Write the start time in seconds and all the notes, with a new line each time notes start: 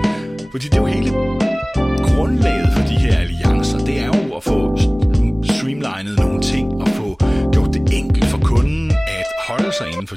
Already playing: B2 E3 A3 D4 G4
0.04 snare, closed hi-hat
0.39 closed hi-hat
0.72 G1 F3 A3 C4 D4 G4, kick, closed hi-hat
1.07 C5 C6, closed hi-hat
1.40 E5 E6, snare, closed hi-hat
1.62 muted fingered electric bass stroke
1.74 C2 F3 A3 C4 D4 G4 D5 D6, closed hi-hat
2.08 D2, kick, closed hi-hat
2.41 F5 F6, kick, closed hi-hat
2.65 kick
2.76 D2, snare, closed hi-hat
2.97 kick
3.10 E1, kick, snare, closed hi-hat
3.44 A1 E3 A3 B3 D4 G4, kick, closed hi-hat
3.79 closed hi-hat
4.13 snare, closed hi-hat
4.46 G1 E3 A3 B3 D4 G4, closed hi-hat
4.80 kick, closed hi-hat
5.02 kick
5.14 A1, kick, closed hi-hat
5.49 snare, closed hi-hat
5.84 closed hi-hat
6.17 G1 F3 A3 C4 D4 G4, kick, closed hi-hat
6.52 closed hi-hat
6.86 snare, closed hi-hat
7.08 muted fingered electric bass stroke
7.20 C2 F3 A3 C4 D4 G4, kick, closed hi-hat
7.53 D2, kick, closed hi-hat
7.87 kick, closed hi-hat
8.10 kick
8.22 D2, snare, closed hi-hat
8.42 kick
8.56 E1, kick, snare, closed hi-hat
8.90 E5 E6, kick, closed hi-hat
9.25 closed hi-hat
9.58 D5 D6, snare, closed hi-hat
9.92 C5 C6, closed hi-hat